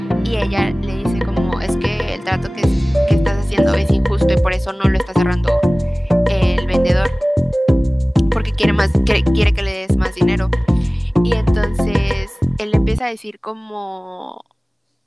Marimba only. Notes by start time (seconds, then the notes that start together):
2.95 D5
3.58 D5
4.21 C5
5.48 D5
6.11 D5
6.74 C5
7.21 D5
7.53 C5